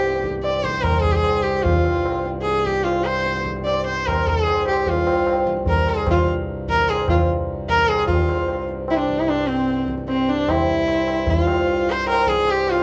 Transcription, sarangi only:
Already playing: G4
0.43 D5
0.63 C5
0.82 A#4
1.01 G#4
1.11 G4 G#4
1.42 G4
1.63 F4
2.42 G#4
2.65 G4
2.83 F4
3.05 C5
3.65 D5
3.86 C5
4.06 A#4
4.28 G#4
4.67 G4
4.88 F4
5.68 A#4
5.89 G#4
6.10 F4
6.69 A#4
6.89 G#4
7.09 F4
7.69 A#4
7.88 G#4
8.07 F4
8.90 E4
8.99 D4
9.19 E4
9.29 D4
9.47 C4
10.08 C4
10.29 D4
10.50 E4
11.30 E4
11.41 F4
11.91 C5
12.09 A#4
12.28 G#4
12.50 G4
12.70 F4

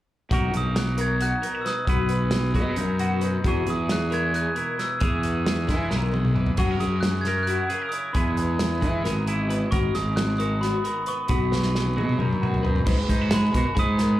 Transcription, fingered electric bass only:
0.31 B1
0.54 B1
1.87 B1
2.55 B2
2.77 F#2
3.45 E2
3.67 E2
5.01 E2
5.69 E3
5.91 B1
6.58 F#2
6.80 F#2
8.15 E2
8.82 E3
9.04 G#1
9.72 G#1
9.95 G#1
11.29 B1
11.97 B2
12.19 F#2
12.86 G#2
13.09 G#2
13.55 B2
13.76 G#2

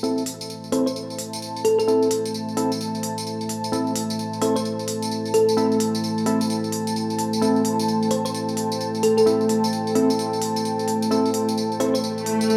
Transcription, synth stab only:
0.03 C4 E4 A4
0.72 C4 E4 A4
1.88 C4 E4 A4
2.57 C4 E4 A4
3.72 C4 E4 A4
4.41 C4 E4 A4
5.57 C4 E4 A4
6.26 C4 E4 A4
7.42 C4 E4 A4
9.26 C4 E4 A4
9.95 C4 E4 A4
11.11 C4 E4 A4
11.80 C4 E4 A4

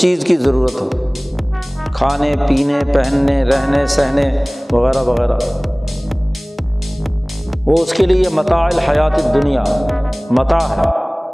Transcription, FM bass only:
0.44 G#1
0.92 F#1
1.30 G#1
1.63 F#1
2.00 F#1
2.24 G#1
2.81 G#1
3.19 G#1
3.51 G#1
3.89 F#1
4.13 G#1
4.22 G#1
4.70 F#1
5.08 G#1
5.40 F#1
5.78 F#1
6.02 G#1
6.59 G#1
6.97 G#1
7.20 G#1
7.44 B1
8.00 G#1
8.48 F#1
8.86 G#1
9.18 F#1
9.56 F#1
9.80 G#1
10.37 G#1
10.75 G#1

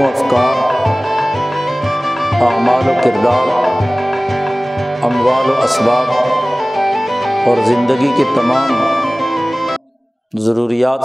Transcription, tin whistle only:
0.20 B5
0.36 D6
0.53 C6
0.72 B5
0.85 A5
1.04 A5
1.35 B5
1.53 B5
1.69 C6
1.86 D6
2.03 D6
2.18 D6
2.33 F5
2.53 G5
2.82 F5
3.15 A5
3.32 C6
3.50 B5
3.65 A5
3.81 G5
5.14 B5
5.29 C6
5.48 D6
5.62 E6
5.79 D6
6.11 C6
6.27 C6
6.45 B5
6.60 A5
6.76 G5
6.95 A5
7.09 B5
7.25 G5
7.57 A5
7.73 B5
7.85 B5
7.98 B5
8.06 B5
8.21 C6
8.38 D6
8.55 E6
8.70 D6
9.04 C6
9.20 C6
9.37 B5
9.53 C6
9.68 E6

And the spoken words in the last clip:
و افکار، اعمال و کردار، اموال و اسباب اور زندگی کے تمام ضروریات